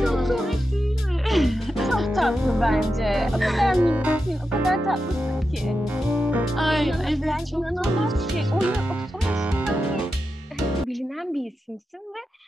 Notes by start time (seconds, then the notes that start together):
Already playing: F1
0.06 D3 F4, closed hi-hat
0.37 G3 A#3 D4 D#4, muted upright bass stroke, open hi-hat
0.53 C2, kick, open hi-hat
0.98 closed hi-hat
1.30 G3 A#3 D4 D#4
1.44 G1, kick, open hi-hat
1.60 snare
1.75 G#2 G3 A#3 C4 D4 F4, snare
1.90 G1 D#2 G#3, closed hi-hat
2.21 G2 A#3, open hi-hat
2.37 F1 A2 C4, kick, open hi-hat
2.68 C3 G3 A3 C4 D#4
2.82 E1, closed hi-hat
3.13 A2 C4, open hi-hat
3.28 C2 F2 A3, kick, open hi-hat
3.60 G2 A#3
3.73 A1 A2 C4, closed hi-hat
4.04 C3 D#4, open hi-hat
4.19 A#1, kick, open hi-hat
4.52 F3 G#3 C4 D4
4.65 F2, closed hi-hat
4.96 open hi-hat
5.11 D2 G#2 C4, kick, open hi-hat
5.42 D2 F3, kick
5.56 B1 F2, closed hi-hat
5.60 G#3
5.87 G#2 C4, open hi-hat
6.01 A#1 A#2 D4, kick, open hi-hat
6.31 G2 F3 G#3 A#3 C4 D4
6.47 closed hi-hat
6.93 F1, kick, open hi-hat
7.39 closed hi-hat
7.70 F2
7.84 A#2 F3 G#3 A#3 C4 D4, kick, ride
8.15 muted upright bass stroke, kick
8.29 G#2, kick, hi-hat pedal, ride
8.61 B2, muted upright bass stroke, snare, ride
8.74 G2 C3, kick, ride
9.07 F2, muted upright bass stroke
9.21 F2 G#2, kick, snare, hi-hat pedal, ride
9.51 C3, kick, ride
9.66 D#2 C#3 F3 G3 A#3 C#4 D#4, kick, ride
9.82 snare
9.97 F2, muted upright bass stroke, snare
10.12 D2, kick, hi-hat pedal, ride
10.58 C#2 F3 G3 A#3 C#4 D#4, kick, ride
10.74 snare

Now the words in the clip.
Çok komik değil mi? çok tatlı bence. O kadar miniksin, o kadar tatlısın ki. Ay, İnan, evet yani çok inanılmaz komik. bir şey. O, o, o yaşından beri hani bilinen bir isimsin ve